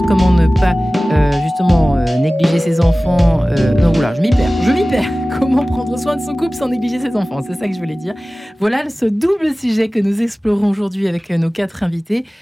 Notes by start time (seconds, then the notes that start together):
Already playing: G#3 A#3 E4 G4 A5
0.04 C#2
0.19 C2, closed hi-hat
0.56 A#1 F#5, kick, closed hi-hat
0.92 G#3 A#3 E4 G4 A5, snare, closed hi-hat
1.16 kick
1.32 F#5, closed hi-hat
1.67 F1 G#3 B3 D#4 F5, kick, closed hi-hat
1.71 F4
2.07 D#5, closed hi-hat
2.30 C#5
2.39 C#5
2.44 B4, snare, closed hi-hat
2.81 D#5, kick, closed hi-hat
3.04 F1 C#5
3.19 A#1 D5, kick, closed hi-hat
3.55 G#1 G#3 A#3 D4 F#4, closed hi-hat
3.78 kick, snare
3.94 snare, closed hi-hat
4.25 A#3
4.30 D#2 C4 F#5, kick, crash
4.35 D#4
4.40 F#4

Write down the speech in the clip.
Comment ne pas euh, justement euh, négliger ses enfants euh, Non, voilà, je m'y perds. Je m'y perds. Comment prendre soin de son couple sans négliger ses enfants? C'est ça que je voulais dire. Voilà ce double sujet que nous explorons aujourd'hui avec nos quatre invités.